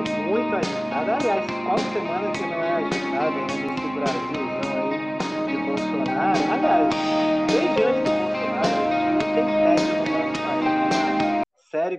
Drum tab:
CC |--------|--------|--------|x-------|
RD |--------|--------|--------|--x-x-x-|
HH |x-x-x-x-|x-x-x-x-|x-x-x-x-|--------|
TB |--------|--------|--------|--x---x-|
SD |--o---o-|--o---o-|--o---o-|--o---o-|
BD |o---oo--|o---oo-o|o---oo--|o--oo---|

CC |--------|
RD |x-x-x-x-|
HH |--------|
TB |--x---x-|
SD |--o---o-|
BD |o--oo--o|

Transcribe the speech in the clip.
muito agitada. Aliás, qual semana que não é agitada né, nesse Brasilzão aí de Bolsonaro? Aliás, desde antes do Bolsonaro, a gente não tem tédio no nosso país. É uma série